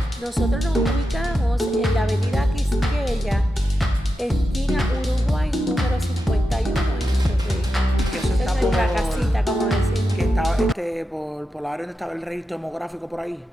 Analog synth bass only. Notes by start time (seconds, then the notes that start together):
0.37 G1
1.11 D1
1.49 G1
1.84 G2
2.34 G1
3.07 D1
3.32 F1
3.56 G1
4.30 D#1
5.04 A#1
5.42 D#1
5.78 F2
6.27 F1
7.01 C2
7.25 D#1
7.50 F2
7.64 C2
7.99 D#1
8.24 G1
8.98 D1
9.36 G1
9.71 G2
10.20 G1